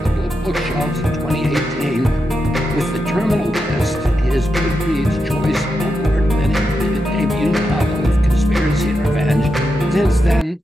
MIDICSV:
0, 0, Header, 1, 5, 480
1, 0, Start_track
1, 0, Tempo, 500000
1, 49, Time_signature, 4, 2, 24, 8
1, 9997, End_track
2, 0, Start_track
2, 0, Title_t, "Analog synth pad"
2, 0, Program_c, 0, 89
2, 0, Note_on_c, 0, 70, 84
2, 46, Note_on_c, 0, 65, 71
2, 47, Note_on_c, 0, 58, 70
2, 48, Note_on_c, 0, 51, 78
2, 3849, Note_off_c, 0, 65, 0
2, 3850, Note_off_c, 0, 51, 0
2, 3850, Note_off_c, 0, 58, 0
2, 3851, Note_off_c, 0, 70, 0
2, 3884, Note_on_c, 0, 51, 77
2, 3885, Note_on_c, 0, 67, 72
2, 3885, Note_on_c, 0, 72, 86
2, 3886, Note_on_c, 0, 56, 71
2, 7688, Note_off_c, 0, 51, 0
2, 7689, Note_off_c, 0, 67, 0
2, 7689, Note_off_c, 0, 72, 0
2, 7729, Note_on_c, 0, 65, 71
2, 7731, Note_on_c, 0, 50, 76
2, 7731, Note_on_c, 0, 70, 86
2, 9997, Note_off_c, 0, 50, 0
2, 9997, Note_off_c, 0, 56, 0
2, 9997, Note_off_c, 0, 65, 0
2, 9997, Note_off_c, 0, 70, 0
2, 9997, End_track
3, 0, Start_track
3, 0, Title_t, "Kora"
3, 0, Program_c, 1, 46
3, 0, Note_on_c, 1, 51, 88
3, 0, Note_on_c, 1, 58, 86
3, 0, Note_on_c, 1, 63, 71
3, 49, Note_on_c, 1, 53, 74
3, 97, Note_off_c, 1, 51, 0
3, 220, Note_off_c, 1, 58, 0
3, 290, Note_on_c, 1, 65, 67
3, 514, Note_off_c, 1, 53, 0
3, 526, Note_on_c, 1, 53, 72
3, 650, Note_off_c, 1, 63, 0
3, 756, Note_off_c, 1, 53, 0
3, 768, Note_on_c, 1, 53, 70
3, 1007, Note_on_c, 1, 51, 73
3, 1057, Note_off_c, 1, 53, 0
3, 1247, Note_on_c, 1, 63, 65
3, 1486, Note_on_c, 1, 48, 71
3, 1537, Note_off_c, 1, 51, 0
3, 1728, Note_on_c, 1, 53, 65
3, 1743, Note_off_c, 1, 65, 0
3, 1969, Note_on_c, 1, 51, 74
3, 2017, Note_off_c, 1, 48, 0
3, 2017, Note_off_c, 1, 53, 0
3, 2211, Note_on_c, 1, 58, 91
3, 2450, Note_on_c, 1, 48, 75
3, 2497, Note_off_c, 1, 51, 0
3, 2693, Note_on_c, 1, 53, 91
3, 2804, Note_off_c, 1, 63, 0
3, 2932, Note_on_c, 1, 63, 73
3, 3173, Note_on_c, 1, 56, 66
3, 3400, Note_off_c, 1, 53, 0
3, 3411, Note_on_c, 1, 53, 71
3, 3648, Note_on_c, 1, 51, 87
3, 3697, Note_off_c, 1, 48, 0
3, 3697, Note_off_c, 1, 53, 0
3, 3697, Note_off_c, 1, 56, 0
3, 3890, Note_on_c, 1, 53, 71
3, 3937, Note_off_c, 1, 51, 0
3, 4063, Note_off_c, 1, 58, 0
3, 4131, Note_on_c, 1, 65, 70
3, 4358, Note_off_c, 1, 53, 0
3, 4370, Note_on_c, 1, 53, 72
3, 4489, Note_off_c, 1, 63, 0
3, 4599, Note_off_c, 1, 53, 0
3, 4610, Note_on_c, 1, 53, 69
3, 4852, Note_on_c, 1, 51, 71
3, 4897, Note_off_c, 1, 53, 0
3, 5091, Note_on_c, 1, 63, 68
3, 5332, Note_on_c, 1, 48, 73
3, 5377, Note_off_c, 1, 51, 0
3, 5570, Note_on_c, 1, 53, 88
3, 5584, Note_off_c, 1, 65, 0
3, 5808, Note_on_c, 1, 51, 72
3, 5857, Note_off_c, 1, 48, 0
3, 5857, Note_off_c, 1, 53, 0
3, 6048, Note_on_c, 1, 58, 94
3, 6289, Note_on_c, 1, 48, 74
3, 6337, Note_off_c, 1, 51, 0
3, 6530, Note_on_c, 1, 53, 94
3, 6648, Note_off_c, 1, 63, 0
3, 6768, Note_on_c, 1, 63, 75
3, 7008, Note_on_c, 1, 56, 69
3, 7237, Note_off_c, 1, 53, 0
3, 7249, Note_on_c, 1, 53, 73
3, 7490, Note_on_c, 1, 51, 91
3, 7537, Note_off_c, 1, 48, 0
3, 7537, Note_off_c, 1, 53, 0
3, 7537, Note_off_c, 1, 56, 0
3, 7731, Note_on_c, 1, 53, 76
3, 7777, Note_off_c, 1, 51, 0
3, 7900, Note_off_c, 1, 58, 0
3, 7970, Note_on_c, 1, 65, 69
3, 8198, Note_off_c, 1, 53, 0
3, 8209, Note_on_c, 1, 53, 77
3, 8326, Note_off_c, 1, 63, 0
3, 8439, Note_off_c, 1, 53, 0
3, 8450, Note_on_c, 1, 53, 70
3, 8689, Note_on_c, 1, 50, 71
3, 8737, Note_off_c, 1, 53, 0
3, 8933, Note_on_c, 1, 62, 66
3, 9172, Note_on_c, 1, 48, 77
3, 9217, Note_off_c, 1, 50, 0
3, 9413, Note_on_c, 1, 53, 94
3, 9423, Note_off_c, 1, 65, 0
3, 9653, Note_on_c, 1, 50, 74
3, 9697, Note_off_c, 1, 48, 0
3, 9697, Note_off_c, 1, 53, 0
3, 9895, Note_on_c, 1, 58, 90
3, 9997, Note_off_c, 1, 50, 0
3, 9997, Note_off_c, 1, 58, 0
3, 9997, Note_off_c, 1, 62, 0
3, 9997, End_track
4, 0, Start_track
4, 0, Title_t, "FM bass"
4, 0, Program_c, 2, 39
4, 51, Note_on_c, 2, 27, 82
4, 1950, Note_off_c, 2, 27, 0
4, 1969, Note_on_c, 2, 27, 82
4, 3869, Note_off_c, 2, 27, 0
4, 3888, Note_on_c, 2, 32, 81
4, 5788, Note_off_c, 2, 32, 0
4, 5807, Note_on_c, 2, 32, 85
4, 7708, Note_off_c, 2, 32, 0
4, 7727, Note_on_c, 2, 34, 81
4, 9628, Note_off_c, 2, 34, 0
4, 9650, Note_on_c, 2, 34, 82
4, 9997, Note_off_c, 2, 34, 0
4, 9997, End_track
5, 0, Start_track
5, 0, Title_t, "Drums"
5, 52, Note_on_c, 9, 63, 64
5, 52, Note_on_c, 9, 64, 87
5, 52, Note_on_c, 9, 82, 50
5, 148, Note_off_c, 9, 63, 0
5, 148, Note_off_c, 9, 64, 0
5, 148, Note_off_c, 9, 82, 0
5, 293, Note_on_c, 9, 82, 84
5, 389, Note_off_c, 9, 82, 0
5, 432, Note_on_c, 9, 82, 36
5, 528, Note_off_c, 9, 82, 0
5, 530, Note_on_c, 9, 37, 94
5, 530, Note_on_c, 9, 39, 86
5, 533, Note_on_c, 9, 82, 48
5, 626, Note_off_c, 9, 37, 0
5, 626, Note_off_c, 9, 39, 0
5, 629, Note_off_c, 9, 82, 0
5, 673, Note_on_c, 9, 82, 32
5, 677, Note_on_c, 9, 63, 57
5, 769, Note_off_c, 9, 82, 0
5, 773, Note_off_c, 9, 63, 0
5, 775, Note_on_c, 9, 82, 87
5, 871, Note_off_c, 9, 82, 0
5, 913, Note_on_c, 9, 82, 37
5, 999, Note_on_c, 9, 64, 77
5, 1009, Note_off_c, 9, 82, 0
5, 1010, Note_on_c, 9, 63, 57
5, 1013, Note_on_c, 9, 82, 49
5, 1095, Note_off_c, 9, 64, 0
5, 1106, Note_off_c, 9, 63, 0
5, 1109, Note_off_c, 9, 82, 0
5, 1152, Note_on_c, 9, 82, 34
5, 1248, Note_off_c, 9, 82, 0
5, 1250, Note_on_c, 9, 63, 91
5, 1255, Note_on_c, 9, 82, 82
5, 1346, Note_off_c, 9, 63, 0
5, 1351, Note_off_c, 9, 82, 0
5, 1385, Note_on_c, 9, 63, 98
5, 1393, Note_on_c, 9, 82, 35
5, 1481, Note_off_c, 9, 63, 0
5, 1489, Note_off_c, 9, 82, 0
5, 1491, Note_on_c, 9, 37, 96
5, 1491, Note_on_c, 9, 39, 87
5, 1494, Note_on_c, 9, 82, 50
5, 1587, Note_off_c, 9, 37, 0
5, 1587, Note_off_c, 9, 39, 0
5, 1590, Note_off_c, 9, 82, 0
5, 1734, Note_on_c, 9, 82, 85
5, 1830, Note_off_c, 9, 82, 0
5, 1872, Note_on_c, 9, 82, 36
5, 1967, Note_on_c, 9, 63, 62
5, 1967, Note_on_c, 9, 64, 98
5, 1968, Note_off_c, 9, 82, 0
5, 1973, Note_on_c, 9, 82, 48
5, 2063, Note_off_c, 9, 63, 0
5, 2063, Note_off_c, 9, 64, 0
5, 2069, Note_off_c, 9, 82, 0
5, 2213, Note_on_c, 9, 82, 81
5, 2309, Note_off_c, 9, 82, 0
5, 2349, Note_on_c, 9, 64, 69
5, 2352, Note_on_c, 9, 82, 35
5, 2445, Note_off_c, 9, 64, 0
5, 2448, Note_off_c, 9, 82, 0
5, 2451, Note_on_c, 9, 37, 92
5, 2451, Note_on_c, 9, 39, 87
5, 2454, Note_on_c, 9, 82, 49
5, 2547, Note_off_c, 9, 37, 0
5, 2547, Note_off_c, 9, 39, 0
5, 2550, Note_off_c, 9, 82, 0
5, 2592, Note_on_c, 9, 63, 56
5, 2594, Note_on_c, 9, 82, 33
5, 2688, Note_off_c, 9, 63, 0
5, 2690, Note_off_c, 9, 82, 0
5, 2695, Note_on_c, 9, 82, 85
5, 2791, Note_off_c, 9, 82, 0
5, 2834, Note_on_c, 9, 82, 37
5, 2930, Note_off_c, 9, 82, 0
5, 2936, Note_on_c, 9, 82, 49
5, 3032, Note_off_c, 9, 82, 0
5, 3073, Note_on_c, 9, 82, 33
5, 3166, Note_on_c, 9, 63, 86
5, 3169, Note_off_c, 9, 82, 0
5, 3173, Note_on_c, 9, 82, 86
5, 3262, Note_off_c, 9, 63, 0
5, 3269, Note_off_c, 9, 82, 0
5, 3312, Note_on_c, 9, 82, 36
5, 3408, Note_off_c, 9, 82, 0
5, 3410, Note_on_c, 9, 37, 92
5, 3410, Note_on_c, 9, 39, 89
5, 3414, Note_on_c, 9, 82, 49
5, 3506, Note_off_c, 9, 37, 0
5, 3506, Note_off_c, 9, 39, 0
5, 3510, Note_off_c, 9, 82, 0
5, 3549, Note_on_c, 9, 63, 78
5, 3644, Note_on_c, 9, 64, 87
5, 3645, Note_off_c, 9, 63, 0
5, 3654, Note_on_c, 9, 82, 83
5, 3740, Note_off_c, 9, 64, 0
5, 3750, Note_off_c, 9, 82, 0
5, 3790, Note_on_c, 9, 37, 51
5, 3793, Note_on_c, 9, 82, 36
5, 3886, Note_off_c, 9, 37, 0
5, 3886, Note_on_c, 9, 63, 58
5, 3889, Note_off_c, 9, 82, 0
5, 3892, Note_on_c, 9, 64, 87
5, 3895, Note_on_c, 9, 82, 46
5, 3982, Note_off_c, 9, 63, 0
5, 3988, Note_off_c, 9, 64, 0
5, 3991, Note_off_c, 9, 82, 0
5, 4135, Note_on_c, 9, 82, 79
5, 4231, Note_off_c, 9, 82, 0
5, 4272, Note_on_c, 9, 82, 35
5, 4368, Note_off_c, 9, 82, 0
5, 4371, Note_on_c, 9, 37, 85
5, 4371, Note_on_c, 9, 39, 89
5, 4374, Note_on_c, 9, 82, 48
5, 4467, Note_off_c, 9, 37, 0
5, 4467, Note_off_c, 9, 39, 0
5, 4470, Note_off_c, 9, 82, 0
5, 4501, Note_on_c, 9, 63, 64
5, 4513, Note_on_c, 9, 82, 33
5, 4597, Note_off_c, 9, 63, 0
5, 4609, Note_off_c, 9, 82, 0
5, 4613, Note_on_c, 9, 82, 84
5, 4709, Note_off_c, 9, 82, 0
5, 4750, Note_on_c, 9, 82, 35
5, 4846, Note_off_c, 9, 82, 0
5, 4847, Note_on_c, 9, 64, 74
5, 4849, Note_on_c, 9, 63, 54
5, 4851, Note_on_c, 9, 82, 48
5, 4943, Note_off_c, 9, 64, 0
5, 4945, Note_off_c, 9, 63, 0
5, 4947, Note_off_c, 9, 82, 0
5, 4990, Note_on_c, 9, 82, 33
5, 5086, Note_off_c, 9, 82, 0
5, 5088, Note_on_c, 9, 63, 81
5, 5091, Note_on_c, 9, 82, 84
5, 5184, Note_off_c, 9, 63, 0
5, 5187, Note_off_c, 9, 82, 0
5, 5221, Note_on_c, 9, 63, 98
5, 5231, Note_on_c, 9, 82, 35
5, 5317, Note_off_c, 9, 63, 0
5, 5327, Note_off_c, 9, 82, 0
5, 5328, Note_on_c, 9, 37, 90
5, 5328, Note_on_c, 9, 39, 92
5, 5331, Note_on_c, 9, 82, 47
5, 5424, Note_off_c, 9, 37, 0
5, 5424, Note_off_c, 9, 39, 0
5, 5427, Note_off_c, 9, 82, 0
5, 5571, Note_on_c, 9, 82, 82
5, 5667, Note_off_c, 9, 82, 0
5, 5709, Note_on_c, 9, 82, 36
5, 5801, Note_on_c, 9, 63, 55
5, 5805, Note_off_c, 9, 82, 0
5, 5805, Note_on_c, 9, 64, 84
5, 5811, Note_on_c, 9, 82, 46
5, 5897, Note_off_c, 9, 63, 0
5, 5901, Note_off_c, 9, 64, 0
5, 5907, Note_off_c, 9, 82, 0
5, 6051, Note_on_c, 9, 82, 80
5, 6147, Note_off_c, 9, 82, 0
5, 6183, Note_on_c, 9, 64, 69
5, 6189, Note_on_c, 9, 82, 35
5, 6279, Note_off_c, 9, 64, 0
5, 6285, Note_off_c, 9, 82, 0
5, 6288, Note_on_c, 9, 37, 89
5, 6288, Note_on_c, 9, 39, 96
5, 6291, Note_on_c, 9, 82, 46
5, 6384, Note_off_c, 9, 37, 0
5, 6384, Note_off_c, 9, 39, 0
5, 6387, Note_off_c, 9, 82, 0
5, 6422, Note_on_c, 9, 63, 55
5, 6431, Note_on_c, 9, 82, 31
5, 6518, Note_off_c, 9, 63, 0
5, 6527, Note_off_c, 9, 82, 0
5, 6532, Note_on_c, 9, 82, 79
5, 6628, Note_off_c, 9, 82, 0
5, 6671, Note_on_c, 9, 82, 35
5, 6767, Note_off_c, 9, 82, 0
5, 6772, Note_on_c, 9, 82, 44
5, 6868, Note_off_c, 9, 82, 0
5, 6911, Note_on_c, 9, 82, 33
5, 7007, Note_off_c, 9, 82, 0
5, 7007, Note_on_c, 9, 63, 75
5, 7010, Note_on_c, 9, 82, 78
5, 7103, Note_off_c, 9, 63, 0
5, 7106, Note_off_c, 9, 82, 0
5, 7151, Note_on_c, 9, 82, 36
5, 7247, Note_off_c, 9, 82, 0
5, 7249, Note_on_c, 9, 37, 93
5, 7249, Note_on_c, 9, 39, 96
5, 7252, Note_on_c, 9, 82, 45
5, 7345, Note_off_c, 9, 37, 0
5, 7345, Note_off_c, 9, 39, 0
5, 7348, Note_off_c, 9, 82, 0
5, 7389, Note_on_c, 9, 63, 88
5, 7485, Note_off_c, 9, 63, 0
5, 7491, Note_on_c, 9, 64, 99
5, 7492, Note_on_c, 9, 82, 79
5, 7587, Note_off_c, 9, 64, 0
5, 7588, Note_off_c, 9, 82, 0
5, 7633, Note_on_c, 9, 82, 34
5, 7724, Note_on_c, 9, 64, 87
5, 7729, Note_off_c, 9, 82, 0
5, 7731, Note_on_c, 9, 63, 54
5, 7733, Note_on_c, 9, 82, 45
5, 7820, Note_off_c, 9, 64, 0
5, 7827, Note_off_c, 9, 63, 0
5, 7829, Note_off_c, 9, 82, 0
5, 7973, Note_on_c, 9, 82, 80
5, 8069, Note_off_c, 9, 82, 0
5, 8114, Note_on_c, 9, 82, 34
5, 8210, Note_off_c, 9, 82, 0
5, 8212, Note_on_c, 9, 37, 92
5, 8212, Note_on_c, 9, 39, 94
5, 8215, Note_on_c, 9, 82, 45
5, 8308, Note_off_c, 9, 37, 0
5, 8308, Note_off_c, 9, 39, 0
5, 8311, Note_off_c, 9, 82, 0
5, 8348, Note_on_c, 9, 63, 58
5, 8353, Note_on_c, 9, 82, 31
5, 8444, Note_off_c, 9, 63, 0
5, 8449, Note_off_c, 9, 82, 0
5, 8453, Note_on_c, 9, 82, 80
5, 8549, Note_off_c, 9, 82, 0
5, 8593, Note_on_c, 9, 82, 35
5, 8684, Note_on_c, 9, 64, 75
5, 8688, Note_on_c, 9, 63, 57
5, 8689, Note_off_c, 9, 82, 0
5, 8694, Note_on_c, 9, 82, 45
5, 8780, Note_off_c, 9, 64, 0
5, 8784, Note_off_c, 9, 63, 0
5, 8790, Note_off_c, 9, 82, 0
5, 8832, Note_on_c, 9, 82, 31
5, 8924, Note_on_c, 9, 63, 77
5, 8928, Note_off_c, 9, 82, 0
5, 8933, Note_on_c, 9, 82, 79
5, 9020, Note_off_c, 9, 63, 0
5, 9029, Note_off_c, 9, 82, 0
5, 9065, Note_on_c, 9, 63, 94
5, 9072, Note_on_c, 9, 82, 34
5, 9161, Note_off_c, 9, 63, 0
5, 9168, Note_off_c, 9, 82, 0
5, 9171, Note_on_c, 9, 37, 94
5, 9171, Note_on_c, 9, 39, 97
5, 9174, Note_on_c, 9, 82, 45
5, 9267, Note_off_c, 9, 37, 0
5, 9267, Note_off_c, 9, 39, 0
5, 9270, Note_off_c, 9, 82, 0
5, 9413, Note_on_c, 9, 82, 78
5, 9509, Note_off_c, 9, 82, 0
5, 9552, Note_on_c, 9, 82, 33
5, 9648, Note_off_c, 9, 82, 0
5, 9650, Note_on_c, 9, 64, 92
5, 9652, Note_on_c, 9, 63, 62
5, 9654, Note_on_c, 9, 82, 47
5, 9746, Note_off_c, 9, 64, 0
5, 9748, Note_off_c, 9, 63, 0
5, 9750, Note_off_c, 9, 82, 0
5, 9893, Note_on_c, 9, 82, 80
5, 9989, Note_off_c, 9, 82, 0
5, 9997, End_track
0, 0, End_of_file